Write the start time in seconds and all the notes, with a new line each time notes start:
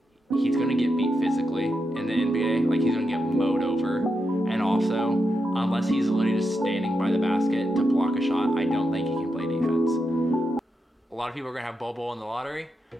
0.30 E3 B3 C#4 E4 B4 C#6
0.35 G#4
0.57 B5
1.00 B3 C#4 E4 A5
1.05 G#4
1.26 G#5
1.72 B5
1.96 D6
2.16 B3 C#4 E4 C#6
2.21 G#4
2.43 B5
2.86 B3 C#4 E4 A5
2.91 F#4
3.13 G#5
3.33 B3 C#4 E4
3.38 B4
3.58 G#5
4.02 F#3 A3 C#4 F#4 A4 F#5
4.07 A4
4.29 B5
4.72 A3 C#4 F#4 A5
4.77 A4
4.98 G#5
5.45 B5
5.67 D6
5.89 A3 C#4 F#4 C#6
5.94 A4
6.15 B5
6.58 A3 C#4 F#4 A5
6.63 B4
6.84 G#5
7.05 A3 C#4 F#4
7.10 A4
7.30 G#5
7.74 E3 B3 C#4 E4 B4 C#6
7.79 G#4
8.01 B5
8.44 B3 C#4 E4 A5
8.49 G#4
8.70 G#5
9.16 B5
9.40 D6
9.60 B3 C#4 E4 C#6
9.65 G#4
9.87 B5
10.30 B3 C#4 E4 A5
10.35 F#4